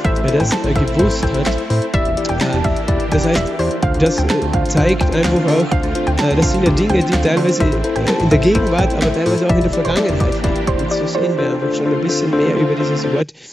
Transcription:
<<
  \new Staff \with { instrumentName = "Synth pluck" } { \time 4/4 \key d \minor \tempo 4 = 127 e''8 r16 g''16 a''8 e''16 r8. g''16 r16 e''8. r16 | e''8 r16 g''16 a''8 e''16 r8. g''16 r16 e''16 r16 c''16 r16 | f''8 r16 g''16 a''8 f''16 r8. g''16 r16 f''8. r16 | f''8 r16 g''16 a''8 f''16 r8. g''16 r16 f''16 r16 c''16 r16 |
e''8 r16 g''16 a''8 e''16 r8. g''16 r16 e''8. r16 | e''8 r16 c''16 d''8 d''16 r8. c''16 r16 d''16 r16 c''16 r16 | r1 | }
  \new Staff \with { instrumentName = "Tine electric piano" } { \time 4/4 \key d \minor <e' a' c''>8 <e' a' c''>8 <e' a' c''>8 <e' a' c''>8 <e' a' c''>8 <e' a' c''>8 <e' a' c''>8 <e' a' c''>8 | <e' g' d''>8 <e' g' d''>8 <e' g' d''>8 <e' g' d''>8 <e' g' d''>8 <e' g' d''>8 <e' g' d''>8 <e' g' d''>8 | <d' f' c''>8 <d' f' c''>8 <d' f' c''>8 <d' f' c''>8 <d' f' c''>8 <d' f' c''>8 <d' f' c''>8 <d' f' a'>8 | <d' f' c''>8 <d' f' c''>8 <d' f' a'>8 <d' f' c''>8 <d' f' g'>8 <d' f' c''>8 <d' f' c''>8 <d' f' c''>8 |
<e' a' c''>8 <e' a' c''>8 <e' a' c''>8 <e' a' c''>8 <e' a' c''>8 <e' a' c''>8 <e' a' c''>8 <e' a' c''>8 | <e' g' d''>8 <e' g' d''>8 <e' g' e''>8 <e' g' d''>8 <e' g' d''>8 <e' g' d''>8 <e' g' d''>8 <e' g' d''>8 | <d' f' a' c''>8 <d' f' a' c''>8 <d' f' a' c''>8 <d' f' a' c''>8 <d' f' a' c''>8 <d' f' a' c''>8 <d' f' a' c''>8 <d' f' a' c''>8 | }
  \new Staff \with { instrumentName = "String machine" } { \time 4/4 \key d \minor << { <a e'>1 | <e bes g'>1 | <d a f'>1~ | <d a f'>1 |
<a e'>1 | <e bes g'>1 | <d a f'>1 | } \\ { c'1 | d'1 | c'1~ | c'1~ |
c'1 | d'1 | c'1 | } >> }
  \new Staff \with { instrumentName = "Analog synth bass" } { \clef bass \time 4/4 \key d \minor a,,16 a,,16 r16 a,,16 r16 a,,16 a,,16 r16 a,,16 r16 a,,16 r16 a,,16 r16 a,16 r16 | e,,16 e,,16 r16 e,,16 r16 e,,16 e,,16 r16 e,,16 r16 e,,16 r16 e,,16 r16 e,16 r16 | d,16 d,16 r16 d,16 r16 d,16 d,16 r16 d,16 r16 d,16 r16 d,16 r16 d16 r16 | d,16 d,16 r16 d,16 r16 d,16 d,16 r16 d,16 r16 d,16 r16 d,16 r16 d16 r16 |
a,,16 a,,16 r16 a,,16 r16 a,,16 a,,16 r16 a,,16 r16 a,,16 r16 a,,16 r16 a,16 r16 | e,,16 e,,16 r16 e,,16 r16 e,,16 e,,16 r16 e,,16 r16 e,,16 r4 r16 | r1 | }
  \new DrumStaff \with { instrumentName = "Drums" } \drummode { \time 4/4 <hh bd>16 hh16 hh16 hh16 <hc hh sn>16 hh16 <hh bd>16 hh16 <hh bd>16 hh16 <hh bd>16 hh16 <hc hh sn>16 hh16 hho16 hh16 | <hh bd>16 hh16 hh16 hh16 <hc hh sn>16 hh16 <hh bd>16 hh16 <hh bd>16 hh16 <hh bd>16 hh16 <hc hh sn>16 hh16 hho16 hh16 | <hh bd>16 hh16 hh16 hh16 <hc hh sn>16 hh16 <hh bd>16 hh16 <hh bd>16 hh16 <hh bd>16 hh16 <hc hh sn>16 hh16 hho16 hh16 | <hh bd>16 hh16 hh16 hh16 <hc hh sn>16 hh16 <hh bd>16 hh16 <hh bd>16 hh16 hh16 hh16 <hc hh sn>16 hh16 hho16 hh16 |
<hh bd>16 hh16 hh16 hh16 <hc hh sn>16 hh16 <hh bd>16 hh16 <hh bd>16 hh16 <hh bd>16 hh16 <hc hh sn>16 hh16 hho16 hh16 | <hh bd>16 hh16 hh16 hh16 <hc hh sn>16 hh16 <hh bd>16 hh16 <hh bd>16 hh16 <hh bd>16 hh16 r4 | r4 r4 r4 r4 | }
>>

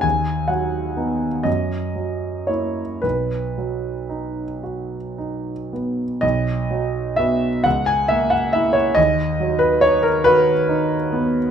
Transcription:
<<
  \new Staff \with { instrumentName = "Grand piano" } { \time 12/8 \key b \major \tempo 4. = 42 gis''8 fis''4 dis''4 cis''8 b'2~ b'8 r8 | dis''4 e''8 fis''16 gis''16 e''16 fis''16 e''16 cis''16 dis''8. b'16 cis''16 ais'16 b'4. | }
  \new Staff \with { instrumentName = "Grand piano" } { \time 12/8 \key b \major dis,8 fis8 <b dis'>8 fis,8 fis8 <ais e'>8 b,,8 fis8 dis'8 fis'8 dis'8 b8 | b,,8 fis8 <b fis'>8 cis,8 ais8 <ais e'>8 dis,8 fis8 dis'8 fis'8 dis'8 b8 | }
>>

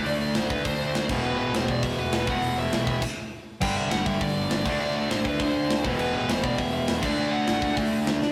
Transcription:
<<
  \new Staff \with { instrumentName = "Lead electric guitar" } { \time 4/4 \key e \minor \tempo 4 = 202 d''8 d''8 c''8 b'8 c''4. r8 | b'8 b'8 c''8 d''8 e''8 b'4 fis''8~ | fis''8 e''4. r2 | g''8 e''8 fis''8 e''8 d''2 |
d''8 d''8 c''8 b'8 c''4. r8 | b'8 b'8 c''8 d''8 e''8 e''4 d''8~ | d''8 fis''4. r2 | }
  \new Staff \with { instrumentName = "Distorted electric guitar" } { \clef bass \time 4/4 \key e \minor <d a d'>2.~ <d a d'>8 <e, b, e>8~ | <e, b, e>2.~ <e, b, e>8 <e, b, e>8~ | <e, b, e>2 r2 | <g, d g>2.~ <g, d g>8 <d a d'>8~ |
<d a d'>2.~ <d a d'>8 <e, b, e>8~ | <e, b, e>2.~ <e, b, e>8 <d a d'>8~ | <d a d'>2.~ <d a d'>8 r8 | }
  \new Staff \with { instrumentName = "Picked electric bass" } { \clef bass \time 4/4 \key e \minor d,4 a,,8 d,8 d,4 d,8 e,,8 | e,,8 a,,8 e,,8 e,,8 e,,8 e,,8 e,,8 e,,8 | e,,4 b,,8 e,,8 r2 | g,,8 c,8 g,,8 g,,8 g,,8 g,,8 g,,8 d,8 |
d,4 a,,8 d,8 d,4 d,8 e,,8 | e,,8 a,,8 e,,8 e,,8 e,,8 e,,8 e,8 d,8 | d,4 a,,8 d,8 d,4 d,8 d,8 | }
  \new DrumStaff \with { instrumentName = "Drums" } \drummode { \time 4/4 hho4 <hho sn>8 bd8 <hho bd>4 <hho sn>8 <cymc bd>8 | r4 <hho sn>8 bd8 <hho bd>4 <hho sn>8 bd8 | hho4 <hho sn>8 bd8 <cymc bd>4 r4 | <cymc bd>4 <hho sn>8 bd8 <hho bd>4 <hho sn>8 <cymc bd>8 |
r4 <hho sn>8 bd8 <hho bd>4 <hho sn>8 bd8 | cymc4 <hho sn>8 bd8 <hho bd>4 <hho sn>8 <cymc bd>8 | r4 <hho sn>8 bd8 <hho bd>4 <hho sn>8 sn8 | }
>>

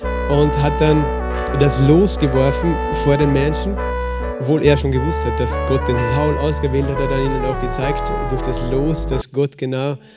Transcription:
<<
  \new Staff \with { instrumentName = "Flugelhorn" } { \time 4/4 \key b \dorian \tempo 4 = 104 b'8 a'4. fis'8 fis'4 r8 | b'8 a'4. a'8 b'4 r8 | a'8 a'4 cis''8 b'4. r8 | b'8 a'16 gis'16 fis'8 gis'4. r4 | }
  \new Staff \with { instrumentName = "Tine electric piano" } { \time 4/4 \key b \dorian <b a' cis'' d''>4. <b a' cis'' d''>8. <b a' cis'' d''>4. <b a' cis'' d''>16~ | <b a' cis'' d''>4. <b a' cis'' d''>4 <b a' cis'' d''>16 r8 <b a' cis'' d''>8. | r4. <d d' b' fis''>8. <d d' b' a''>4. <e e' gis' cis''>16~ | <e e' gis' cis''>4. <e e' gis' d''>4 <e e' gis' d''>4~ <e e' gis' d''>16 <fis e' gis' a'>16 | }
  \new Staff \with { instrumentName = "Analog synth bass" } { \clef bass \time 4/4 \key b \dorian b,,2~ b,,8 b,,4.~ | b,,4 a,,16 r16 b,,2 r8 | d,2~ d,8 d,4. | e,,4 d,,16 r16 e,,4~ e,,16 d,,8. gis,,16 r16 | }
>>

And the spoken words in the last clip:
und hat dann das Los geworfen vor den Menschen, obwohl er schon gewusst hat, dass Gott den Saul ausgewählt hat, hat er ihnen auch gezeigt, durch das Los, dass Gott genau